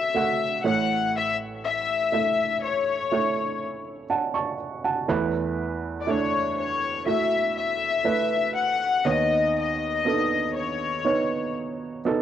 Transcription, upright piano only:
0.00 0.60 F#1 medium
0.00 0.60 F#2 medium
0.00 0.15 A3 medium
0.00 0.15 F#4 medium
0.00 0.66 E5 medium
0.15 0.63 A3 medium
0.15 0.65 F#4 medium
0.15 0.65 F#5 medium
0.64 4.55 A1 soft
0.64 4.55 A2 soft
0.64 2.05 A3 medium
0.64 2.05 E4 medium
0.64 2.06 C#5 medium
2.12 3.06 A3 medium
2.12 3.06 E4 soft
2.12 3.06 E5 medium
3.12 4.05 A3 medium
3.12 4.05 E4 medium
3.12 4.05 C#5 medium
4.10 4.33 F#5 soft
4.10 4.33 A5 medium
4.34 4.81 A5 soft
4.34 4.81 C#6 medium
4.84 5.31 F#5 soft
4.84 5.31 A5 medium
5.08 9.02 E2 medium
5.08 9.01 E3 medium
5.08 6.02 A3 medium
5.08 6.02 E4 medium
5.08 6.02 B4 medium
6.07 7.01 A3 medium
6.07 7.02 D4 medium
6.07 7.01 E4 medium
7.06 8.00 A3 medium
7.06 8.01 E4 soft
7.06 8.01 F#4 medium
8.04 9.00 A3 medium
8.04 9.00 E4 medium
8.04 9.00 B4 medium
9.05 12.22 D#2 soft
9.05 12.22 D#3 soft
9.05 10.00 B3 medium
9.05 10.00 D#4 medium
9.05 10.01 C#5 medium
10.05 11.00 B3 medium
10.05 10.12 D4 soft
10.05 11.00 A4 medium
10.12 11.03 D#4 soft
11.05 12.00 B3 medium
11.05 12.00 D#4 medium
11.05 12.01 C#5 medium
12.05 12.22 B3 medium
12.05 12.22 D#4 medium
12.05 12.22 A4 medium

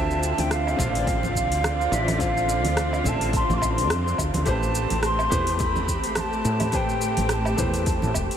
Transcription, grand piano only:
0.00 0.75 D3 loud
0.00 0.75 C4 medium
0.00 0.76 F4 medium
0.00 0.76 E5 loud
0.76 2.16 D3 loud
0.76 2.17 C4 medium
0.76 2.17 F4 medium
0.76 2.18 F5 loud
2.18 3.01 D3 medium
2.18 3.02 C4 medium
2.18 3.02 F4 medium
2.18 3.03 F5 medium
3.04 4.43 D3 medium
3.04 4.44 C4 medium
3.04 4.44 F4 medium
3.04 4.45 E5 medium
4.45 5.28 A3 medium
4.45 5.28 G4 medium
4.45 5.29 B4 medium
4.45 5.29 C5 loud
5.30 6.69 A3 loud
5.30 6.70 G4 medium
5.30 6.70 B4 medium
5.30 6.71 C5 loud
6.72 7.54 A3 medium
6.72 7.55 G4 medium
6.72 7.55 B4 medium
6.72 7.56 C5 loud
7.56 8.36 A3 medium
7.56 8.36 G4 medium
7.56 8.36 B4 medium
7.56 8.36 C5 medium

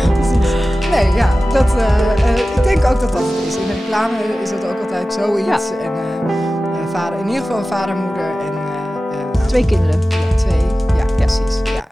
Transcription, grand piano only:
0.02 3.10 E3 medium
0.02 3.11 B3 medium
0.10 3.13 G4 medium
3.12 6.19 F3 medium
3.12 6.21 C4 medium
3.19 6.23 A4 medium
6.22 9.29 E3 medium
6.22 9.31 B3 medium
6.29 9.33 G4 medium

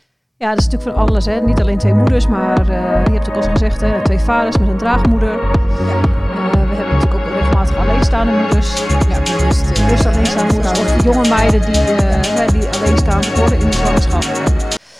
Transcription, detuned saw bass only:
0.58 0.69 G#1 medium
0.96 1.29 G#1 medium
1.46 1.79 G#1 medium
1.82 2.16 G#2 medium
2.20 2.30 G#1 medium
2.57 2.67 F#1 medium
2.94 3.04 F#1 medium
3.44 3.77 D#1 medium
3.81 3.91 G#1 medium
4.18 4.28 G#1 medium
4.55 4.65 F#1 medium
4.93 5.26 F#1 medium
5.42 5.75 F#1 medium
5.79 6.13 F#2 medium
6.17 6.26 F#1 medium
6.54 6.64 C#2 medium
6.91 7.01 C#2 medium
7.41 7.74 C#2 medium
7.77 8.11 F#1 medium
8.15 8.25 F#1 medium
8.52 8.62 C#2 loud
8.90 9.22 C#2 medium
9.39 9.72 C#2 medium
9.76 10.09 G#1 medium
10.14 10.23 C#2 loud
10.50 10.60 B1 medium
10.88 10.97 B1 medium
11.37 11.70 G#1 medium
11.74 11.84 C#2 loud
12.12 12.21 C#2 loud
12.48 12.59 D#2 loud
12.86 13.19 D#2 medium
13.36 13.69 D#2 medium
13.72 14.06 D#1 medium
14.10 14.20 D#2 medium
14.47 14.57 C#2 medium

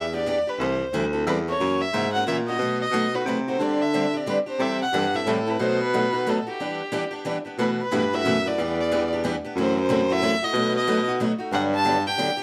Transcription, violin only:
0.00 0.12 E5 medium
0.16 0.51 D5 medium
0.49 0.65 B4 medium
0.63 0.95 C5 medium
1.28 1.37 B4 medium
1.49 1.83 C#5 medium
1.81 2.13 E5 medium
2.13 2.26 F#5 medium
2.28 2.37 E5 medium
2.47 2.78 D#5 medium
2.81 3.16 D#5 medium
3.15 3.27 B4 medium
3.28 3.37 B4 medium
3.49 3.64 C5 medium
3.62 3.83 D5 medium
3.82 4.18 E5 medium
4.17 4.28 D5 medium
4.29 4.38 B4 medium
4.49 4.63 C5 medium
4.62 4.81 E5 medium
4.82 5.17 F#5 medium
5.15 5.30 E5 medium
5.29 5.51 A4 medium
5.50 5.63 B4 medium
5.61 5.81 C5 medium
5.83 6.31 B4 medium
6.30 6.48 A4 medium
6.49 7.23 G4 medium
7.61 7.70 B4 medium
7.81 8.16 B4 medium
8.15 8.49 E5 loud
8.47 8.79 D5 medium
8.80 9.10 D5 medium
9.61 9.78 C5 medium
9.80 10.14 C5 medium
10.12 10.45 E5 loud
10.44 10.76 D#5 loud
10.77 11.06 D#5 medium
11.54 11.63 F#5 loud
11.74 12.04 A5 loud
12.07 12.43 G5 loud

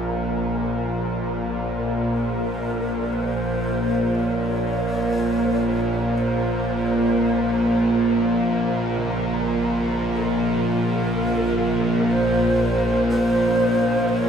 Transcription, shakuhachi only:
2.14 3.15 A#4 medium
3.13 3.24 B4 loud
3.24 4.17 C5 loud
4.15 4.20 D#5 loud
4.19 6.19 C#5 loud
6.17 9.15 C5 medium
10.14 10.25 A4 loud
10.25 12.13 A#4 loud
12.12 13.09 C5 loud
13.09 14.10 C5 loud
14.09 14.29 C#5 loud

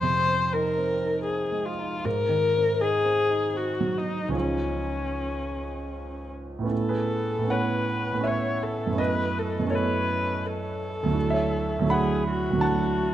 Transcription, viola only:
0.00 0.54 C5 medium
0.52 1.23 A#4 medium
1.24 1.67 G#4 medium
1.65 2.06 F4 medium
2.05 2.83 A#4 medium
2.81 3.58 G#4 medium
3.56 3.99 F#4 medium
3.97 4.35 D#4 medium
4.37 6.30 C#4 medium
6.72 7.52 A4 medium
7.50 8.28 B4 medium
8.26 8.64 C#5 soft
8.63 9.01 A4 soft
9.00 9.40 B4 medium
9.39 9.76 A4 medium
9.74 10.47 B4 medium
10.46 11.95 A4 medium
11.94 12.28 G#4 medium
12.29 13.13 F#4 medium

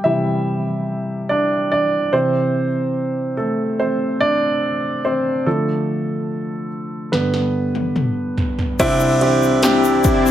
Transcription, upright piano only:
0.00 0.05 G3 medium
0.00 2.15 G4 medium
0.00 1.33 E5 medium
0.00 2.14 G5 medium
0.04 2.09 C3 soft
0.04 2.09 E3 soft
0.04 2.09 G3 soft
0.04 1.26 E4 medium
1.29 1.69 D4 medium
1.29 1.70 D5 medium
1.72 2.11 D4 soft
1.72 2.14 D5 medium
2.12 2.68 C3 soft
2.12 2.68 E3 soft
2.12 3.34 C4 medium
2.12 3.41 C5 medium
3.37 3.76 A3 soft
3.37 3.80 A4 medium
3.80 4.18 C4 medium
3.80 4.22 C5 medium
4.20 5.00 D4 medium
4.20 5.00 D5 medium
5.05 5.44 C4 medium
5.05 5.47 C5 medium
5.46 6.67 D3 soft
5.46 6.67 F3 soft
5.46 7.09 A3 medium
5.46 7.18 A4 medium
7.12 8.75 G2 soft
7.12 8.75 D3 soft
7.12 8.34 B3 soft
7.12 8.33 B4 medium
8.80 10.30 C2 medium
8.80 10.30 C3 medium
8.80 9.19 C4 loud
8.80 9.19 D4 medium
8.80 9.19 E4 loud
9.21 9.61 C4 medium
9.21 9.61 D4 medium
9.21 9.61 G4 medium
9.63 10.30 C4 medium
9.63 10.30 D4 medium
9.63 10.30 G4 medium

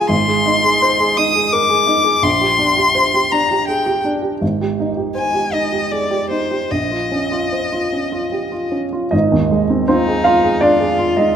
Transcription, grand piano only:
0.00 0.13 F4 soft
0.00 0.13 G#4 soft
0.00 0.13 A#4 soft
0.00 0.13 C5 soft
0.09 2.18 G#1 medium
0.28 0.57 G#4 soft
0.46 0.75 D#4 medium
0.64 0.93 G#4 soft
0.82 1.11 C5 medium
1.00 1.28 G#4 soft
1.17 1.46 D#4 soft
1.35 1.63 G#4 soft
1.53 1.70 A#4 soft
1.70 1.98 G#4 soft
1.87 2.16 D#4 soft
2.04 2.23 G#4 soft
2.23 4.37 A#1 soft
2.41 2.70 G4 soft
2.58 2.88 D4 soft
2.77 3.06 G4 soft
2.95 3.24 C5 soft
3.14 3.43 G4 soft
3.32 3.61 D4 soft
3.51 3.79 G4 soft
3.69 3.87 G#4 soft
3.86 4.16 G4 soft
4.04 4.34 D4 soft
4.22 4.41 G4 soft
4.41 6.66 G#1 soft
4.61 4.90 G4 soft
4.80 5.09 D#4 soft
4.97 5.26 G4 soft
5.15 5.45 C5 soft
5.34 5.64 G4 soft
5.53 5.83 D#4 soft
5.72 6.03 G4 soft
5.92 6.11 G#4 soft
6.11 6.42 G4 soft
6.31 6.62 D#4 soft
6.51 6.70 G4 soft
6.71 9.10 A#1 soft
6.91 7.23 F4 soft
7.12 7.44 C#4 soft
7.31 7.64 F4 soft
7.52 7.84 C5 soft
7.72 8.04 F4 soft
7.92 8.24 C#4 soft
8.12 8.44 F4 soft
8.32 8.52 G4 soft
8.52 8.85 F4 soft
8.71 9.05 C#4 soft
8.93 9.13 F4 soft
9.11 11.31 G#1 medium
9.11 9.85 D#4 soft
9.11 9.89 D#5 medium
9.32 9.63 D#2 soft
9.51 9.82 G#3 soft
9.70 9.87 C4 soft
9.88 10.23 C4 medium
9.88 10.18 F4 soft
9.88 10.25 C5 medium
10.08 10.37 G#4 soft
10.24 10.60 F4 medium
10.24 10.62 F5 medium
10.44 10.73 G#4 soft
10.61 11.13 D4 medium
10.61 10.91 F4 soft
10.61 11.17 D5 medium
10.80 11.10 G#4 soft
10.99 11.28 F4 soft
11.17 11.36 G#3 soft
11.17 11.35 D#4 soft
11.17 11.35 D#5 medium

